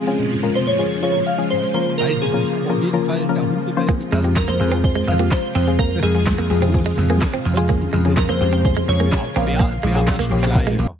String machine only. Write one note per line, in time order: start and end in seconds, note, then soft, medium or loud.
0.00 7.66 F3 medium
0.00 1.70 G#3 medium
0.07 1.72 F2 medium
0.07 3.85 C#3 medium
0.07 10.88 F4 medium
1.74 3.86 A#3 medium
3.89 7.66 C3 medium
3.89 9.32 G#3 medium
7.69 9.34 C#3 medium
7.69 10.88 F3 medium
9.36 10.88 C#3 medium
9.36 10.88 A#3 medium